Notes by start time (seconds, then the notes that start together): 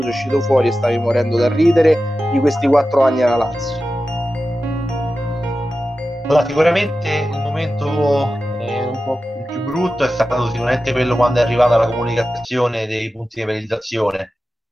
0.02 G#2 F5
0.29 C5
0.56 G#4 G5
0.83 F5
1.11 C5
1.37 D#4
1.65 F5
1.92 C5
2.19 G#4 G5
2.47 F5
2.73 C5
3.00 D#4
3.27 A#1 A#4 F5
3.55 C5
3.81 A#4 G#5
4.08 F5
4.35 C5
4.63 C#4
4.89 A#4 F5
5.16 C5
5.43 A#4 G#5
5.71 F5
5.98 C5
6.25 C#4
6.52 G#2 G#4 F5
6.79 C5
7.06 G#4 G5
7.33 F5
7.60 C5
7.87 D#4
8.13 G#4 F5
8.41 C5
8.68 G#4 G5
8.95 F5
9.23 C5
9.49 D#4
9.76 A#1 A#4 F5
10.03 C5
10.30 A#4 G#5
10.57 F5
10.84 C5
11.11 C#4 F5
11.38 A#4 F5
11.65 C5
11.92 A#4 G#5
12.19 F5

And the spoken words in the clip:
sei uscito fuori e stavi morendo da ridere di questi quattro anni alla Lazio. Allora, sicuramente il momento eh, un po' più brutto è stato sicuramente quello quando è arrivata la comunicazione dei punti di penalizzazione,